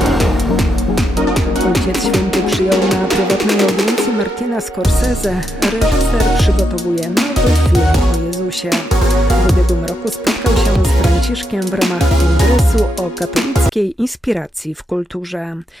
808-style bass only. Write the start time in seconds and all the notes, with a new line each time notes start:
4.85 D#1
5.81 D#1
5.91 D#1
6.20 D#1
7.36 D#1
7.46 D#2
7.75 D#2
7.94 G#1
8.91 G#1
9.01 G#1
9.30 G#1
10.46 G#1
10.56 G#1
10.85 C#2
11.04 C#2
12.01 C#2
12.11 C#2
12.39 C#2
12.59 C#2
13.56 C#2
13.66 C#2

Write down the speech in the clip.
Ojciec Święty przyjął na prywatnej audiencji Martina Scorsese. Reżyser przygotowuje nowy film o Jezusie. W ubiegłym roku spotkał się z Franciszkiem w ramach kongresu o katolickiej inspiracji w kulturze.